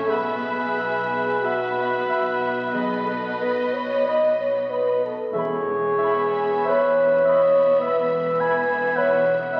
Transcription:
Already playing: A1 A2 C#4 G#4 C#5 E5 G#5
0.08 B1 B2 B3 G#4 B4 E5 B5
0.78 B3 E5 B5
1.43 B3 F#4 B4 E5 B5
2.10 E5 B5
2.73 B2 B3 G#4 D#5 B5
3.05 A4
3.41 B3 B4 D#5 B5
3.73 C#5
4.05 B4 D#5 B5
4.40 C#5
4.69 B4 D#5 B5
5.04 A4
5.32 E1 E2 E3 G#4 C#5 E5
5.38 B5
5.98 B3 E4 E5 B5
6.03 B5
6.65 E1 E2 B4 C#5 E5
6.71 B5
7.25 B3 D#5 E5 B5
7.80 E2 B3 B4 E5
7.85 E1 B5
8.39 B3 E4 E5 G#5 B5
8.95 E1 E2 B4 C#5 E5 F#5 B5
9.52 B3 D#5 E5 B5

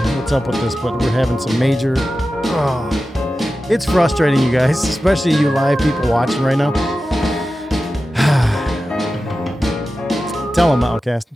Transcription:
0.03 A#1 A#2 C#4 F4 G#4 A#4, kick, snare, closed hi-hat
0.26 A#4, kick, closed hi-hat
0.39 A#1 C#4 F4 G#4 A#4
0.51 D#2 G#4, snare, closed hi-hat
0.65 snare
0.76 closed hi-hat
0.83 F4
0.87 C#2 C#4 F4 G#4 A#4
1.00 F4, kick, snare, closed hi-hat
1.24 F2 C#4 F4 G#4 A#4, kick, closed hi-hat
1.37 F#2
1.47 G#1, snare, closed hi-hat
1.60 C#4 F4 G#4 C#5
1.72 A1, closed hi-hat
1.95 A#1 A#2 C#4 F4 G#4 A#4, kick, snare, closed hi-hat
2.19 kick, closed hi-hat
2.32 A#1 C#4 F4 G#4 A#4
2.43 D#2 G#4, snare, closed hi-hat
2.57 snare
2.67 F4, closed hi-hat
2.79 C#2 C#4 F4 G#4 A#4
2.91 kick, snare, closed hi-hat
3.15 F2 C#4 F4 G#4 C5, kick, closed hi-hat
3.28 F#2
3.39 B1 F5 G#5, snare, closed hi-hat
3.63 C2 C#5 F5, closed hi-hat
3.87 C#2 C#3 C#4 F4 G#4 C5, kick, snare, closed hi-hat
4.11 kick, closed hi-hat
4.22 C#2 C#4 F4 G#4 C5
4.35 D#2 F4, snare, closed hi-hat
4.48 snare
4.59 G#4, closed hi-hat
4.71 C#2 C#4 F4 G#4 C5
4.83 kick, snare, closed hi-hat
5.07 F2 C#4 F4 G#4 C5, kick, closed hi-hat
5.20 F#2
5.30 G#2 C#5, snare, closed hi-hat
5.43 C#4 F4 G#4 C5
5.55 C#3 C5, closed hi-hat
5.79 F2 D#4 F4 G#4 C5, kick, snare, closed hi-hat
6.03 A#4, kick, closed hi-hat
6.15 F2 D#4 F4 G#4 A#4
6.20 G4
6.27 A#2 G#4, snare, closed hi-hat
6.51 closed hi-hat
6.62 G#2 D#4 F4 G#4 C5
6.74 F2 D#4 F4 G#4 C5, kick, snare, crash
6.78 F4
7.02 D#4
7.11 F2 D#4 F4 G#4, kick, snare
7.21 F2 D#4 F4 G#4, kick, snare, crash
7.70 F2 C4 D#4 F4 G#4 C5, kick, snare, closed hi-hat
7.83 closed hi-hat
7.94 D#2, kick, closed hi-hat
8.18 G#2 C4 D#4 F4 G#4 C5, snare, closed hi-hat
8.42 C3, kick, closed hi-hat
8.53 C4 D#4 F4 G#4 C5, closed hi-hat
8.66 F2, kick, snare
8.89 G#2 C4 D#4 F4 G#4 D#5
8.98 snare
9.14 mid tom
9.26 C4 D#4 F4 G#4 C5
9.30 floor tom
9.39 F2
9.46 floor tom
9.50 A1
9.61 A#1 A#2 A#3 C#4 F4 G#4 A#4, kick, snare, closed hi-hat
9.85 C#2, closed hi-hat
9.97 A#3 C#4 F4 G#4 C#5
10.10 F4, snare, closed hi-hat
10.21 A#3 C#4 F4 G#4 C5, snare
10.33 C2 G#4, closed hi-hat
10.57 A#3 C#4 F4 G#4 A#4, kick, snare, closed hi-hat
10.81 A#1, kick, closed hi-hat
10.93 A#3 C#4 F4 G#4 A#4

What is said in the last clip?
what's up with this, but we're having some major. Uh, it's frustrating, you guys, especially you live people watching right now. Tell them, Outcast.